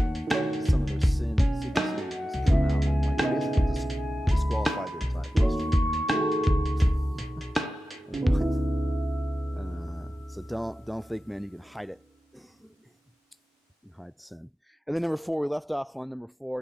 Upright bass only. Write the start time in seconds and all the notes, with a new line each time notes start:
Already playing: D#2
0.69 C#2
1.38 B1
2.34 C2
2.48 C#2
3.57 B1
4.28 C#2
5.01 B1
5.37 D#2
6.47 C#2
7.18 B1
8.13 C2
8.27 C#2